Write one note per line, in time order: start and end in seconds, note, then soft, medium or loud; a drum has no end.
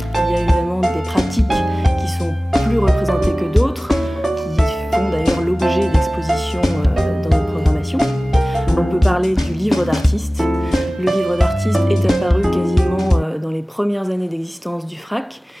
0.00 0.46 A1 medium
0.00 1.47 C4 soft
0.00 1.47 F4 medium
0.00 0.11 A4 medium
0.00 1.48 E5 medium
0.00 0.17 F5 medium
0.14 0.47 C5 medium
0.14 0.47 A5 loud
0.14 closed hi-hat medium
0.36 closed hi-hat medium
0.48 1.14 E2 medium
0.48 0.57 C5 medium
0.48 0.56 A5 medium
0.48 kick medium
0.48 closed hi-hat medium
0.83 1.48 A4 medium
0.83 1.47 F5 medium
0.83 closed hi-hat medium
1.04 closed hi-hat soft
1.17 1.50 F#2 medium
1.17 snare loud
1.17 closed hi-hat medium
1.39 kick medium
1.49 2.51 F2 loud
1.49 1.99 G3 medium
1.49 1.99 G#3 soft
1.49 1.99 D#4 medium
1.49 1.83 C5 medium
1.49 1.86 G#5 loud
1.49 closed hi-hat medium
1.84 2.49 C5 medium
1.84 2.56 G5 medium
1.84 kick loud
1.84 closed hi-hat medium
2.20 closed hi-hat medium
2.53 3.19 C2 medium
2.53 2.85 G#4 medium
2.53 2.85 F5 medium
2.53 snare loud
2.53 closed hi-hat medium
2.87 3.07 G4 medium
2.87 3.07 D#5 medium
2.87 kick medium
2.87 closed hi-hat medium
3.08 3.20 F#4 medium
3.08 3.73 D5 medium
3.21 3.88 E2 loud
3.21 4.20 G3 medium
3.21 4.20 D4 soft
3.21 4.20 F#4 medium
3.21 closed hi-hat medium
3.56 kick medium
3.56 closed hi-hat medium
3.78 closed hi-hat medium
3.90 4.55 D#2 loud
3.90 4.17 E4 medium
3.90 4.14 C#5 medium
3.90 snare loud
3.90 closed hi-hat medium
4.16 4.23 C#5 medium
4.24 4.56 F#4 medium
4.24 4.59 D5 medium
4.24 closed hi-hat medium
4.58 5.24 D2 loud
4.58 4.90 A4 medium
4.58 4.94 E5 medium
4.58 kick loud
4.58 closed hi-hat medium
4.92 5.57 A4 medium
4.92 5.57 F5 loud
4.92 closed hi-hat medium
5.25 5.92 E2 medium
5.25 snare loud
5.25 closed hi-hat medium
5.59 6.59 C4 medium
5.59 6.59 F4 medium
5.59 5.93 C5 medium
5.59 6.60 E5 medium
5.59 5.93 A5 medium
5.59 closed hi-hat medium
5.82 closed hi-hat medium
5.94 6.60 D2 medium
5.94 6.27 C5 medium
5.94 6.27 A5 medium
5.94 kick medium
5.94 closed hi-hat medium
6.29 6.94 A4 medium
6.29 6.99 F5 loud
6.29 closed hi-hat medium
6.50 closed hi-hat medium
6.63 6.96 F#2 medium
6.63 snare loud
6.63 closed hi-hat medium
6.85 kick medium
6.96 7.96 F2 loud
6.96 7.29 G4 medium
6.96 7.32 D#5 medium
6.96 closed hi-hat medium
7.31 8.30 G#3 medium
7.31 8.30 D#4 medium
7.31 8.29 G4 medium
7.31 7.96 G#4 medium
7.31 7.96 F5 medium
7.31 kick loud
7.31 closed hi-hat medium
7.66 kick medium
7.66 closed hi-hat medium
7.99 8.65 C2 medium
7.99 8.31 G#4 medium
7.99 8.35 F5 medium
7.99 snare loud
7.99 closed hi-hat medium
8.33 8.54 A#4 medium
8.33 8.55 G5 medium
8.33 kick medium
8.33 closed hi-hat medium
8.54 9.19 A4 medium
8.54 9.19 F5 medium
8.54 closed hi-hat medium
8.67 9.33 D2 loud
8.67 9.17 E3 medium
8.67 9.16 F3 medium
8.67 9.16 C4 soft
8.67 closed hi-hat medium
9.02 kick medium
9.02 closed hi-hat medium
9.23 closed hi-hat medium
9.36 10.01 D#2 loud
9.36 snare medium
9.71 snare loud
9.93 snare medium
10.04 10.69 D2 medium
10.04 kick loud
10.04 closed hi-hat medium
10.38 10.87 F3 medium
10.38 10.87 C4 soft
10.38 10.87 E4 medium
10.38 10.74 A4 medium
10.38 closed hi-hat medium
10.71 11.37 E2 medium
10.71 11.08 C5 medium
10.71 snare loud
10.71 closed hi-hat medium
11.06 11.42 D5 loud
11.06 snare soft
11.06 open hi-hat medium
11.41 12.05 G2 loud
11.41 11.72 E5 loud
11.41 kick medium
11.41 closed hi-hat medium
11.74 12.05 F3 soft
11.74 12.05 C4 soft
11.74 12.05 E4 medium
11.74 12.06 D5 medium
11.74 closed hi-hat medium
11.96 closed hi-hat medium
12.09 12.41 F#2 loud
12.09 12.41 C5 loud
12.09 snare loud
12.09 closed hi-hat medium
12.31 kick medium
12.43 13.23 F2 medium
12.43 13.23 F3 soft
12.43 13.23 C4 soft
12.43 13.23 D#4 medium
12.43 12.79 G#4 medium
12.43 closed hi-hat medium
12.77 13.23 G4 medium
12.77 kick loud
12.77 closed hi-hat medium
12.98 snare soft
13.10 kick medium
13.10 closed hi-hat medium